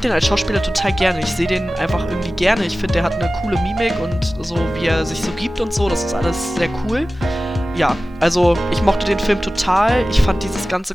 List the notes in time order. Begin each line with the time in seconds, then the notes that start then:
Already playing: G#1
0.11 closed hi-hat
0.22 G3 G#3 D#4 C#5, kick, closed hi-hat
0.45 closed hi-hat
0.55 F2 D#5, kick, closed hi-hat
0.77 G5, closed hi-hat
0.88 kick, closed hi-hat
1.00 F5
1.11 closed hi-hat
1.22 E1, snare, closed hi-hat
1.45 D#5
1.56 closed hi-hat
1.68 C#5
1.76 closed hi-hat
1.89 F1 G3 G#3 D#4 D#5, kick, closed hi-hat
2.10 C5, closed hi-hat
2.22 closed hi-hat
2.44 closed hi-hat
2.56 G#1, snare, closed hi-hat
2.89 C#5, kick, closed hi-hat
3.10 D#5, closed hi-hat
3.22 G1 F5, kick, closed hi-hat
3.44 closed hi-hat
3.55 G5, kick, closed hi-hat
3.77 F5, closed hi-hat
3.89 F1 D#5, snare, closed hi-hat
4.12 kick, closed hi-hat
4.22 kick, closed hi-hat
4.44 closed hi-hat
4.55 F1 G#3 A#3 D#4 C5, kick, closed hi-hat
4.89 G4, kick, closed hi-hat
5.11 closed hi-hat
5.22 D#2 G#4, snare, closed hi-hat
5.56 closed hi-hat
5.77 kick, closed hi-hat
5.88 D2 C4 F4 A#4 D5, closed hi-hat
6.21 C4 F#4 A#4 F5, kick, closed hi-hat
6.44 closed hi-hat
6.56 C2, snare, closed hi-hat
6.89 closed hi-hat
7.09 closed hi-hat
7.21 G1 C4 F4 A#4 D#5, kick, closed hi-hat
7.55 kick, closed hi-hat
7.77 closed hi-hat
7.89 F1, snare, closed hi-hat
8.21 closed hi-hat
8.43 kick, closed hi-hat
8.54 F#1 A#3 D#4 G#4 C5, closed hi-hat
8.77 kick
8.88 A#3 D#4 G#4 D#5, closed hi-hat
9.11 closed hi-hat
9.22 E1, snare, closed hi-hat
9.55 closed hi-hat
9.76 closed hi-hat
9.87 F1 A#3 D#4 G4 C5, kick, closed hi-hat
9.96 G#3
10.18 F#4
10.22 G4, kick, closed hi-hat
10.43 closed hi-hat
10.56 A#1 G#4, snare, closed hi-hat